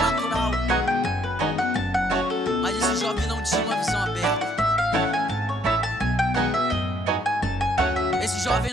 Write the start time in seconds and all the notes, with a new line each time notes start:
Already playing: E2
0.00 E3 A3 C#4 E4 E5
0.17 D5
0.34 B1 B2 D#5
0.53 E5
0.68 D#3 G#3 B3 D#4 F#4 D#5 F#5 G#5
0.88 G5
1.04 F#1 F#2 G#5
1.23 B4
1.39 D#3 G#3 B3 D#4 F#4 D#5 G#5
1.58 B3 F#4 F#5
1.74 F#1 F#2 A5
1.94 F#5
2.10 F#3 A3 C#4 F#4 C#5 F#5
2.30 A4
2.46 C#2 B2 A4
2.81 C#3 A3 C#4 F#4 C#5 F#5
3.01 G#4
3.16 D2 D3 A5
3.51 F#3 A3 D4 E4 D5 F#5
3.70 D4 E4 G#5
3.87 A1 A2 F#5
4.06 A4
4.22 F#3 A3 D4 E4 D5 F#5
4.41 D4 E4 F#5
4.58 A1 A2 E5
4.78 F5
4.92 E3 A3 C#4 E4 C#5 F#5 A5
5.11 C#4 E4 G#5
5.28 G#1 G#2 A5
5.49 C#5
5.64 A1 A2 A3 C#4 E4 C#5 E5 A5
5.83 A5
6.00 B1 B2 G#5
6.19 G5
6.34 D#3 G#3 B3 D#4 F#4 D#5 F#5 G#5
6.54 B3 F#4 E5
6.70 F#2 A2 D#5
7.06 G#2 B3 D#4 F#4 D#5 G#5
7.26 G#5
7.42 F#1 F#2 A5
7.61 G#5
7.78 D2 F#3 A3 C#4 F#4 C#5 F#5
7.96 E5
8.12 C#2 F#2 F#5
8.48 B1 G#2 A3 C#4 F#4 C#5 F#5